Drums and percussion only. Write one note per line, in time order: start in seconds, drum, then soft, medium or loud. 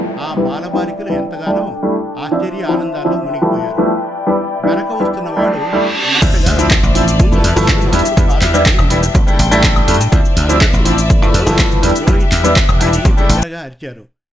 6.22 kick loud
6.22 closed hi-hat medium
6.22 crash loud
6.22 cabasa medium
6.35 cabasa soft
6.46 open hi-hat loud
6.59 closed hi-hat medium
6.59 cabasa medium
6.71 kick loud
6.71 clap loud
6.71 closed hi-hat soft
6.71 cabasa medium
6.83 cabasa soft
6.95 open hi-hat loud
7.08 closed hi-hat medium
7.08 cabasa medium
7.20 kick loud
7.20 closed hi-hat medium
7.20 cabasa medium
7.32 cabasa soft
7.44 open hi-hat loud
7.57 closed hi-hat medium
7.57 cabasa medium
7.68 kick loud
7.68 clap loud
7.68 closed hi-hat medium
7.68 cabasa medium
7.81 cabasa soft
7.93 open hi-hat loud
7.99 closed hi-hat medium
8.05 closed hi-hat medium
8.05 cabasa medium
8.17 kick loud
8.17 closed hi-hat medium
8.17 cabasa medium
8.30 cabasa soft
8.42 clap medium
8.42 open hi-hat loud
8.54 closed hi-hat medium
8.54 cabasa medium
8.66 kick loud
8.66 clap loud
8.66 cabasa medium
8.79 cabasa soft
8.79 high woodblock medium
8.90 open hi-hat loud
9.03 closed hi-hat medium
9.03 cabasa medium
9.15 kick loud
9.15 closed hi-hat medium
9.15 cabasa medium
9.28 cabasa soft
9.39 open hi-hat loud
9.52 closed hi-hat medium
9.52 cabasa medium
9.64 kick loud
9.64 clap loud
9.64 closed hi-hat medium
9.64 cabasa medium
9.76 cabasa soft
9.76 high woodblock medium
9.88 open hi-hat loud
9.94 closed hi-hat medium
10.01 closed hi-hat medium
10.01 cabasa medium
10.12 kick loud
10.12 closed hi-hat medium
10.12 cabasa medium
10.25 cabasa soft
10.37 open hi-hat loud
10.49 closed hi-hat medium
10.49 cabasa medium
10.61 kick loud
10.61 clap loud
10.61 closed hi-hat soft
10.61 cabasa medium
10.74 cabasa soft
10.85 open hi-hat loud
10.98 closed hi-hat medium
10.98 cabasa medium
11.10 kick loud
11.10 closed hi-hat medium
11.10 cabasa medium
11.23 cabasa soft
11.34 open hi-hat loud
11.47 closed hi-hat medium
11.47 cabasa medium
11.59 kick loud
11.59 clap loud
11.59 closed hi-hat medium
11.59 cabasa medium
11.72 cabasa soft
11.83 open hi-hat loud
11.89 closed hi-hat medium
11.96 closed hi-hat medium
11.96 cabasa medium
12.07 kick loud
12.07 closed hi-hat medium
12.07 cabasa medium
12.20 cabasa soft
12.32 clap medium
12.32 open hi-hat loud
12.45 closed hi-hat medium
12.45 cabasa medium
12.56 kick loud
12.56 clap loud
12.56 closed hi-hat soft
12.56 cabasa medium
12.69 cabasa soft
12.69 high woodblock medium
12.81 open hi-hat loud
12.93 closed hi-hat medium
12.93 cabasa medium
13.05 kick loud
13.05 closed hi-hat medium
13.05 cabasa medium
13.18 cabasa soft
13.29 open hi-hat loud